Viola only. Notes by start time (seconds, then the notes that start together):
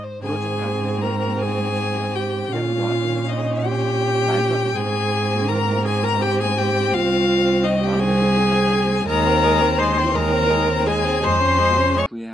0.23 G#4
1.03 A#4
1.41 G#4
2.15 G4
2.53 F4
3.28 D#4
3.65 G4
4.75 G#4
5.49 A#4
5.85 G#4
6.03 A#4
6.21 G4
6.40 G#4
6.58 G4
6.94 F4
7.64 D#4
7.82 G4
7.98 G#4
9.07 A#4
9.78 C5
10.14 A#4
10.86 G#4
11.23 C5
11.98 C#5